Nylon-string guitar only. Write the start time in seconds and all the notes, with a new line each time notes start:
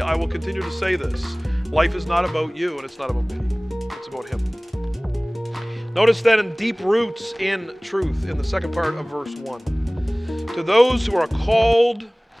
0.01 F#4
0.21 G#4
0.42 A#4
0.63 A#4
0.83 G#4
1.04 F#4
1.24 F4
1.45 B4
1.65 F#4
1.86 G#4
2.06 A#4
2.27 A#4
2.48 F4
3.09 D#4
3.29 F#4
3.50 G#4
3.71 A#4
3.91 A#4
4.12 G#4
4.32 F#4
4.53 F4
4.74 A#4
4.94 F#4
5.14 G#4
5.35 A#4
5.56 A#4
5.76 B4
6.38 A#4
6.58 F#4
6.79 G#4
7.00 A#4
7.20 A#4
7.41 G#4
7.61 F#4
7.82 F4
8.02 D#4
8.23 F#4
8.43 G#4
8.64 A#4
8.84 A#4
9.05 F4
9.67 D#4
9.87 F#4
10.08 G#4
10.29 A#4
10.49 A#4
10.69 G#4
10.90 F#4
11.11 F4
11.31 D#4
11.51 F#4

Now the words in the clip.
I will continue to say this. Life is not about you and it's not about me, it's about Him. Notice that in deep roots in truth in the second part of verse 1. To those who are called,